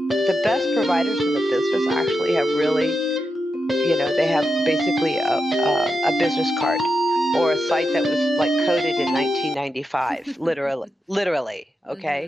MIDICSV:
0, 0, Header, 1, 3, 480
1, 0, Start_track
1, 0, Key_signature, -2, "minor"
1, 0, Tempo, 362319
1, 118, Time_signature, 5, 2, 24, 8
1, 12643, End_track
2, 0, Start_track
2, 0, Title_t, "Lead electric guitar"
2, 0, Program_c, 0, 29
2, 146, Note_on_c, 0, 74, 93
2, 622, Note_off_c, 0, 74, 0
2, 627, Note_on_c, 0, 72, 80
2, 1060, Note_off_c, 0, 72, 0
2, 1103, Note_on_c, 0, 70, 80
2, 1538, Note_off_c, 0, 70, 0
2, 1589, Note_on_c, 0, 69, 76
2, 1803, Note_off_c, 0, 69, 0
2, 1803, Note_on_c, 0, 67, 72
2, 2525, Note_off_c, 0, 67, 0
2, 2530, Note_on_c, 0, 70, 73
2, 2751, Note_off_c, 0, 70, 0
2, 2756, Note_on_c, 0, 69, 75
2, 3455, Note_off_c, 0, 69, 0
2, 3471, Note_on_c, 0, 69, 66
2, 3721, Note_off_c, 0, 69, 0
2, 3721, Note_on_c, 0, 72, 70
2, 4165, Note_off_c, 0, 72, 0
2, 4902, Note_on_c, 0, 72, 73
2, 5392, Note_off_c, 0, 72, 0
2, 5397, Note_on_c, 0, 74, 71
2, 5861, Note_off_c, 0, 74, 0
2, 5866, Note_on_c, 0, 75, 78
2, 6353, Note_on_c, 0, 77, 80
2, 6365, Note_off_c, 0, 75, 0
2, 6590, Note_off_c, 0, 77, 0
2, 6595, Note_on_c, 0, 79, 84
2, 7307, Note_on_c, 0, 75, 88
2, 7336, Note_off_c, 0, 79, 0
2, 7768, Note_on_c, 0, 77, 81
2, 7805, Note_off_c, 0, 75, 0
2, 8227, Note_off_c, 0, 77, 0
2, 8266, Note_on_c, 0, 79, 83
2, 8757, Note_on_c, 0, 81, 93
2, 8764, Note_off_c, 0, 79, 0
2, 8979, Note_off_c, 0, 81, 0
2, 9009, Note_on_c, 0, 82, 90
2, 9720, Note_on_c, 0, 70, 85
2, 9744, Note_off_c, 0, 82, 0
2, 10165, Note_off_c, 0, 70, 0
2, 10192, Note_on_c, 0, 72, 76
2, 10659, Note_off_c, 0, 72, 0
2, 10665, Note_on_c, 0, 74, 79
2, 11151, Note_off_c, 0, 74, 0
2, 11157, Note_on_c, 0, 75, 87
2, 11623, Note_on_c, 0, 77, 76
2, 11652, Note_off_c, 0, 75, 0
2, 12017, Note_on_c, 0, 81, 58
2, 12030, Note_off_c, 0, 77, 0
2, 12114, Note_off_c, 0, 81, 0
2, 12129, Note_on_c, 0, 79, 78
2, 12643, Note_off_c, 0, 79, 0
2, 12643, End_track
3, 0, Start_track
3, 0, Title_t, "Vibraphone"
3, 0, Program_c, 1, 11
3, 125, Note_on_c, 1, 67, 76
3, 262, Note_off_c, 1, 67, 0
3, 357, Note_on_c, 1, 65, 58
3, 497, Note_off_c, 1, 65, 0
3, 600, Note_on_c, 1, 65, 60
3, 739, Note_off_c, 1, 65, 0
3, 841, Note_on_c, 1, 62, 70
3, 980, Note_off_c, 1, 62, 0
3, 1083, Note_on_c, 1, 60, 69
3, 1221, Note_off_c, 1, 60, 0
3, 1321, Note_on_c, 1, 62, 60
3, 1460, Note_off_c, 1, 62, 0
3, 1563, Note_on_c, 1, 62, 74
3, 1701, Note_off_c, 1, 62, 0
3, 1805, Note_on_c, 1, 65, 62
3, 1942, Note_off_c, 1, 65, 0
3, 2037, Note_on_c, 1, 65, 65
3, 2177, Note_off_c, 1, 65, 0
3, 2280, Note_on_c, 1, 60, 67
3, 2419, Note_off_c, 1, 60, 0
3, 2522, Note_on_c, 1, 67, 79
3, 2660, Note_off_c, 1, 67, 0
3, 2764, Note_on_c, 1, 65, 60
3, 2901, Note_off_c, 1, 65, 0
3, 3005, Note_on_c, 1, 65, 61
3, 3142, Note_off_c, 1, 65, 0
3, 3253, Note_on_c, 1, 62, 68
3, 3388, Note_off_c, 1, 62, 0
3, 3488, Note_on_c, 1, 60, 62
3, 3624, Note_off_c, 1, 60, 0
3, 3727, Note_on_c, 1, 63, 60
3, 3863, Note_off_c, 1, 63, 0
3, 3966, Note_on_c, 1, 63, 69
3, 4103, Note_off_c, 1, 63, 0
3, 4211, Note_on_c, 1, 65, 58
3, 4346, Note_off_c, 1, 65, 0
3, 4442, Note_on_c, 1, 65, 65
3, 4580, Note_off_c, 1, 65, 0
3, 4684, Note_on_c, 1, 60, 60
3, 4821, Note_off_c, 1, 60, 0
3, 4926, Note_on_c, 1, 67, 72
3, 5063, Note_off_c, 1, 67, 0
3, 5170, Note_on_c, 1, 65, 59
3, 5305, Note_off_c, 1, 65, 0
3, 5405, Note_on_c, 1, 65, 62
3, 5542, Note_off_c, 1, 65, 0
3, 5647, Note_on_c, 1, 62, 63
3, 5783, Note_off_c, 1, 62, 0
3, 5884, Note_on_c, 1, 60, 65
3, 6021, Note_off_c, 1, 60, 0
3, 6123, Note_on_c, 1, 62, 62
3, 6260, Note_off_c, 1, 62, 0
3, 6356, Note_on_c, 1, 62, 73
3, 6495, Note_off_c, 1, 62, 0
3, 6596, Note_on_c, 1, 65, 65
3, 6735, Note_off_c, 1, 65, 0
3, 6833, Note_on_c, 1, 65, 59
3, 6973, Note_off_c, 1, 65, 0
3, 7072, Note_on_c, 1, 60, 60
3, 7212, Note_off_c, 1, 60, 0
3, 7320, Note_on_c, 1, 67, 72
3, 7458, Note_off_c, 1, 67, 0
3, 7553, Note_on_c, 1, 65, 66
3, 7693, Note_off_c, 1, 65, 0
3, 7798, Note_on_c, 1, 65, 66
3, 7936, Note_off_c, 1, 65, 0
3, 8036, Note_on_c, 1, 62, 73
3, 8175, Note_off_c, 1, 62, 0
3, 8282, Note_on_c, 1, 60, 68
3, 8419, Note_off_c, 1, 60, 0
3, 8524, Note_on_c, 1, 63, 64
3, 8661, Note_off_c, 1, 63, 0
3, 8761, Note_on_c, 1, 63, 70
3, 8899, Note_off_c, 1, 63, 0
3, 9007, Note_on_c, 1, 65, 68
3, 9143, Note_off_c, 1, 65, 0
3, 9246, Note_on_c, 1, 65, 64
3, 9383, Note_off_c, 1, 65, 0
3, 9479, Note_on_c, 1, 60, 64
3, 9618, Note_off_c, 1, 60, 0
3, 9728, Note_on_c, 1, 67, 78
3, 9864, Note_off_c, 1, 67, 0
3, 9968, Note_on_c, 1, 65, 64
3, 10104, Note_off_c, 1, 65, 0
3, 10204, Note_on_c, 1, 65, 66
3, 10341, Note_off_c, 1, 65, 0
3, 10446, Note_on_c, 1, 62, 73
3, 10582, Note_off_c, 1, 62, 0
3, 10684, Note_on_c, 1, 60, 74
3, 10821, Note_off_c, 1, 60, 0
3, 10911, Note_on_c, 1, 62, 65
3, 11052, Note_off_c, 1, 62, 0
3, 11155, Note_on_c, 1, 62, 75
3, 11295, Note_off_c, 1, 62, 0
3, 11391, Note_on_c, 1, 65, 66
3, 11532, Note_off_c, 1, 65, 0
3, 11634, Note_on_c, 1, 65, 72
3, 11775, Note_off_c, 1, 65, 0
3, 11884, Note_on_c, 1, 60, 69
3, 12022, Note_off_c, 1, 60, 0
3, 12120, Note_on_c, 1, 67, 75
3, 12259, Note_off_c, 1, 67, 0
3, 12357, Note_on_c, 1, 65, 63
3, 12497, Note_off_c, 1, 65, 0
3, 12601, Note_on_c, 1, 65, 69
3, 12643, Note_off_c, 1, 65, 0
3, 12643, End_track
0, 0, End_of_file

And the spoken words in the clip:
the best providers in the business actually have really, you know, they have basically a, a, a business card or a site that was like coded in 1995, literally, literally, okay?